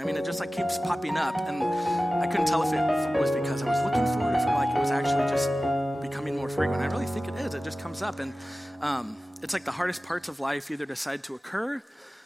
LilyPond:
<<
  \new Staff \with { instrumentName = "Grand piano" } { \time 6/8 \key fis \major \tempo 4. = 71 << { cis''4 eis''8 fis''8 ais''8 fis''8 | gis''8 gis''16 fis''16 eis''8 gis''8 fis''16 eis''16 dis''8 | cis''4 eis''8 fis''8 eis''16 fis''16 gis''8 | fis''8 eis''16 dis''16 cis''8 eis''4. |
<fis, cis ais cis' fis' ais' fis''>2.~ | <fis, cis ais cis' fis' ais' fis''>2. | } \\ { <cis' ais'>2. | <d' ais'>4. <dis' ais'>4. | <eis' ais'>4. <dis' b'>4. | <cis' gis'>4. <cis' gis'>4. |
r2. | r2. | } >> }
  \new Staff \with { instrumentName = "Grand piano" } { \clef bass \time 6/8 \key fis \major fis8 fis8 fis8 fis8 fis8 fis8 | eis8 eis8 eis8 dis8 dis8 dis8 | cis8 cis8 cis8 b,8 b,8 b,8 | cis8 cis8 cis8 cis8 cis8 cis8 |
r2. | r2. | }
>>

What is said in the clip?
I mean, it just like keeps popping up, and I couldn't tell if it was because I was looking for it, or if it, like it was actually just becoming more frequent. I really think it is. It just comes up, and um, it's like the hardest parts of life either decide to occur